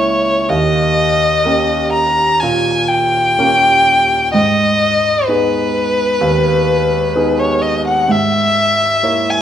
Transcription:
Already playing: grand piano C#2 A#3 C#4 E4, violin C#5
0.49 grand piano D#2, violin D#5
1.45 grand piano A#3 C#4 G4
1.92 violin A#5
2.40 grand piano A#2, violin G#5
2.88 violin G5
3.39 grand piano A#3 C#4 G4
4.33 grand piano G#2, violin D#5
5.26 grand piano B3 D#4 G#4, violin B4
6.21 grand piano D#2
7.16 grand piano B3 D#4 G#4
7.39 violin C#5
7.62 violin D#5
7.87 violin F#5
8.08 grand piano G#2, violin E5
9.03 grand piano A#3 E4 C#5
9.30 violin G#5

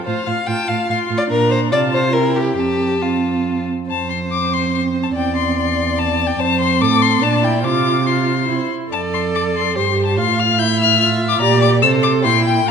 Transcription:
0.05 cello A2, viola F4, violin C5 F5
0.26 cello A2, viola F4, violin F5
0.47 cello A2, viola F4, violin G5 A5
0.67 cello A2, viola F4, violin F5
0.88 cello A2, viola F4, violin F5 C6
1.09 cello A2, viola F4
1.18 violin D5
1.30 cello A#2, viola D4, violin A#4 A#5
1.51 violin C5
1.71 cello C3, viola F4, violin D5 A5
1.93 violin C5
2.13 viola E4, violin A#4 G5
2.36 violin G4
2.56 cello F2, viola C4, violin G4 A5
3.01 viola C4, violin F4
3.88 cello F2, viola C4, violin C5 A5
4.10 violin C6
4.31 violin D6
4.53 violin C6
4.75 violin C6
5.03 violin A5
5.15 cello E2, violin D5 G5
5.36 violin C6
5.56 violin C6
5.99 violin A5
6.27 violin G5
6.39 cello F2, viola C4, violin C5 A5
6.60 violin C6
6.81 cello A2, violin A4 D6
7.01 violin C6
7.21 cello A#2, viola D4, violin D5 A5
7.43 viola E4, violin G5
7.63 cello C3, viola F4, violin C5 D6
8.06 viola F4, violin C6
8.49 cello C3, viola E4
8.92 cello F2, viola A4, violin D5 A5
9.14 violin C6
9.35 violin D6
9.56 violin C6
9.75 cello G2, viola G4, violin C5 C6
10.06 violin A5
10.17 cello A2, viola F4, violin F5 C6
10.39 violin F6
10.58 viola E4, violin E5 G6
10.80 violin F6
10.99 viola F4, violin F6
11.29 violin D6
11.41 cello A#2, viola G4, violin D5 A#5
11.61 violin D6
11.82 cello C3, viola A4, violin C5 E6
12.03 violin D6
12.23 cello A#2, viola E4, violin G5 C6
12.45 violin G5
12.67 viola F4

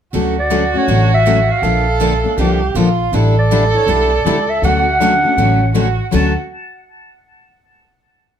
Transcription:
0.13 upright bass D2, steel-string acoustic guitar D3 F#3 A3 C#4 F#4 A4, violin F#4
0.39 clarinet D5
0.50 steel-string acoustic guitar D3 F#3 A3 C#4 F#4 A4
0.74 steel-string acoustic guitar A3 C#4 F#4, clarinet C#5
0.88 upright bass A1, steel-string acoustic guitar D3 F#3 A3 C#4 F#4 A4
1.14 clarinet E5
1.26 steel-string acoustic guitar D3 F#3 A3 C#4 F#4 A4
1.52 clarinet F5
1.62 upright bass A#1, steel-string acoustic guitar D3 F3 A#3 D4 A4, violin A4
2.00 steel-string acoustic guitar D3 F3 A#3 D4 A4
2.24 steel-string acoustic guitar A#3 D4 A4
2.37 upright bass C2, steel-string acoustic guitar D3 F3 A#3 D4 A4, violin G4
2.75 upright bass A#1, steel-string acoustic guitar D3 F3 A#3 D4 A4, violin F4
3.12 upright bass A1, steel-string acoustic guitar D3 G3 D4 E4 A4, violin A4
3.38 clarinet D5
3.51 steel-string acoustic guitar D3 G3 D4 E4 A4
3.74 steel-string acoustic guitar D4 E4 A4, clarinet C#5
3.86 upright bass B1, steel-string acoustic guitar D3 G3 D4 E4 A4, clarinet D5
4.25 upright bass C#2, steel-string acoustic guitar D3 G3 D4 E4 A4
4.49 clarinet E5
4.62 upright bass D2, steel-string acoustic guitar D3 F#3 A3 C#4 F#4 A4, violin F#4, clarinet F#5
5.00 steel-string acoustic guitar D3 F#3 A3 C#4 F#4 A4, violin D4
5.23 steel-string acoustic guitar A3 C#4 F#4
5.37 upright bass A1, steel-string acoustic guitar D3 F#3 A3 C#4 F#4 A4, violin C#4
5.74 steel-string acoustic guitar D3 F#3 A3 C#4 F#4 A4, violin F#4
6.11 upright bass D2, steel-string acoustic guitar D3 F#3 A3 C#4 F#4 A4, violin F#4, clarinet A5

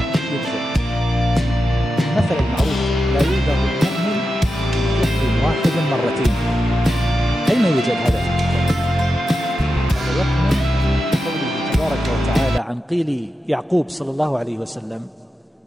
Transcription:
Already playing: overdriven electric guitar A2 E3 C4 E4 A4, twelve-string acoustic guitar C4 E4 C5
0.00 lead electric guitar E5
0.13 twelve-string acoustic guitar A3 C4 E4 C5, lead electric guitar C5, snare, closed hi-hat
0.43 overdriven electric guitar C4 E4 A4, twelve-string acoustic guitar C5, lead electric guitar D5
0.47 overdriven electric guitar A2 E3
0.75 fingered electric bass A#1, overdriven electric guitar A#2 D3 F3 A#3, twelve-string acoustic guitar D4 F4 A#4, kick, closed hi-hat
1.35 twelve-string acoustic guitar A#3 D4 F4 A#4, snare, closed hi-hat
1.97 twelve-string acoustic guitar A#3 D4 F4 A#4, snare
2.18 mid tom
2.27 overdriven electric guitar A#2 D3 F3 A#3 D4 A#4
2.39 floor tom
2.57 fingered electric bass C2, overdriven electric guitar C3 E3 G3 C4, twelve-string acoustic guitar D4 G4, tonewheel organ E4 G4 C5 D5, kick, crash, tambourine
2.74 tambourine
3.03 overdriven electric guitar G3 C4 E4
3.19 overdriven electric guitar C3 E3 G3 C4 E4, twelve-string acoustic guitar D4 G4, snare, ride, tambourine
3.24 lead electric guitar C5
3.50 overdriven electric guitar E3 G3 C4 E4, twelve-string acoustic guitar D4 G4
3.66 overdriven electric guitar G3 C4 E4
3.80 overdriven electric guitar E3 G3 C4 E4, twelve-string acoustic guitar D4 G4, lead electric guitar E5, snare, ride, tambourine
3.95 overdriven electric guitar G3 C4 E4
4.11 overdriven electric guitar E3 G3 C4, twelve-string acoustic guitar D4 G4
4.15 overdriven electric guitar E4
4.27 overdriven electric guitar G3 C4 E4
4.41 fingered electric bass A1, overdriven electric guitar A2 E3 A3 C4 E4, twelve-string acoustic guitar G3 G4, tonewheel organ E4 G4 A4 C5, lead electric guitar D5, kick, ride, tambourine
4.58 tambourine
4.73 ride
4.87 overdriven electric guitar A3 C4 E4
5.02 overdriven electric guitar A2 E3 A3 C4 E4, twelve-string acoustic guitar G3, lead electric guitar C5, snare, ride, tambourine
5.06 twelve-string acoustic guitar G4
5.33 overdriven electric guitar E3 A3 C4 E4
5.47 overdriven electric guitar C4 E4
5.51 overdriven electric guitar A3
5.63 overdriven electric guitar E3 A3 C4 E4, twelve-string acoustic guitar G3 G4, snare, ride, tambourine
5.78 overdriven electric guitar A3 C4 E4
5.94 overdriven electric guitar E3 A3 C4 E4
6.10 overdriven electric guitar A3 C4 E4
6.25 fingered electric bass A#1, overdriven electric guitar A#2 D3 A#3 D4 F4, tonewheel organ D4 F4 A#4 D5, kick, ride, tambourine
6.41 tambourine
6.71 overdriven electric guitar A#3 D4 F4
6.86 overdriven electric guitar A#2 D3 A#3 D4 F4, lead electric guitar D5, snare, ride, tambourine
7.16 overdriven electric guitar D3 A#3 D4 F4
7.31 overdriven electric guitar A#3 D4 F4
7.46 overdriven electric guitar D3 A#3 D4 F4, lead electric guitar E5, snare, ride, tambourine
7.61 overdriven electric guitar A#3 D4 F4
7.77 overdriven electric guitar D3 A#3 D4 F4, lead electric guitar F5
7.92 overdriven electric guitar A#3 D4 F4
8.07 fingered electric bass F1, overdriven electric guitar F2 C3 F3 A3 C4, tonewheel organ C4 F4 A4 C5, twelve-string acoustic guitar F4, kick, ride, tambourine
8.23 tambourine
8.38 ride, tambourine
8.52 overdriven electric guitar A3 C4 F4, tambourine
8.56 overdriven electric guitar F3
8.68 overdriven electric guitar F2 C3 F3 A3 C4 F4, mandolin A4, snare, ride, tambourine
8.84 mandolin C5
8.98 overdriven electric guitar F3 A3 C4 F4, mandolin C5, tambourine
9.14 overdriven electric guitar F3 A3 C4 F4
9.28 overdriven electric guitar F3 A3 C4, snare, ride, tambourine
9.32 overdriven electric guitar F4
9.43 overdriven electric guitar A3 C4 F4
9.48 overdriven electric guitar F3
9.59 fingered electric bass D2, overdriven electric guitar F3 A3 C4, twelve-string acoustic guitar F4
9.63 overdriven electric guitar F4
9.74 fingered electric bass C2, overdriven electric guitar F3 A3 C4 F4
9.88 fingered electric bass C2, overdriven electric guitar C3 E3 G3 C4 E4, tonewheel organ D4 E4 G4 C5, twelve-string acoustic guitar D4, kick, tambourine, crash
10.05 tambourine
10.35 overdriven electric guitar G3 C4 E4
10.51 overdriven electric guitar C3 E3 G3 C4 E4, twelve-string acoustic guitar D4, lead electric guitar E5, snare, ride, tambourine
10.81 overdriven electric guitar E3 G3 C4 E4, twelve-string acoustic guitar D4
10.96 overdriven electric guitar G3 C4 E4
11.12 overdriven electric guitar E3 G3 C4 E4, twelve-string acoustic guitar D4, lead electric guitar G5, snare, ride, tambourine
11.27 overdriven electric guitar G3 C4 E4
11.42 overdriven electric guitar E3 G3 C4 E4
11.57 overdriven electric guitar G3 C4 E4
11.72 fingered electric bass A1, overdriven electric guitar A2 E3 A3 C4, twelve-string acoustic guitar G3 E4, tonewheel organ C4 E4 G4 A4, kick, ride, tambourine
11.90 tambourine
12.05 ride
12.18 overdriven electric guitar A3 C4 E4
12.33 overdriven electric guitar A2 E3 A3 C4 E4, twelve-string acoustic guitar G3, lead electric guitar E5, snare, ride, tambourine

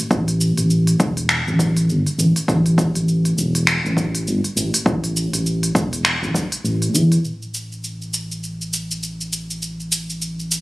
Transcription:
0.11 analog synth bass A1, kick, shaker
0.28 open hi-hat, shaker
0.41 shaker
0.57 analog synth bass A1, open hi-hat, shaker
0.70 shaker
0.87 open hi-hat, shaker
1.00 analog synth bass E1, kick, shaker
1.17 open hi-hat, shaker
1.29 finger snap, shaker
1.47 analog synth bass A1, shaker
1.59 kick, shaker
1.77 open hi-hat, shaker
1.89 analog synth bass G1, shaker
2.06 open hi-hat, shaker
2.19 analog synth bass A1, shaker
2.36 open hi-hat, shaker
2.48 analog synth bass A1, kick, shaker
2.66 open hi-hat, shaker
2.78 kick, shaker
2.95 analog synth bass A1, open hi-hat, shaker
3.08 shaker
3.25 open hi-hat, shaker
3.37 analog synth bass E1, shaker
3.55 open hi-hat, shaker
3.67 finger snap, shaker
3.85 analog synth bass A1, shaker
3.97 kick, shaker
4.15 open hi-hat, shaker
4.27 analog synth bass G1, shaker
4.44 open hi-hat, shaker
4.56 analog synth bass A1, shaker
4.74 open hi-hat, shaker
4.86 analog synth bass A1, kick, shaker
5.04 open hi-hat, shaker
5.16 shaker
5.33 analog synth bass A1, open hi-hat, shaker
5.46 shaker
5.63 open hi-hat, shaker
5.75 analog synth bass E1, kick, shaker
5.93 open hi-hat, shaker
6.05 finger snap, shaker
6.22 analog synth bass A1, shaker
6.34 kick, shaker
6.52 open hi-hat, shaker
6.64 analog synth bass A1, shaker
6.82 open hi-hat, shaker
6.94 analog synth bass E2, shaker
7.12 open hi-hat, shaker
7.24 analog synth bass A1, shaker
7.42 shaker
7.54 shaker
7.72 shaker
7.84 shaker
8.02 shaker
8.14 shaker
8.31 shaker
8.43 shaker
8.61 shaker
8.73 shaker
8.91 shaker
9.03 shaker
9.21 shaker
9.33 shaker
9.50 shaker
9.62 shaker
9.80 shaker
9.92 shaker
10.10 shaker
10.22 shaker
10.39 shaker
10.51 shaker

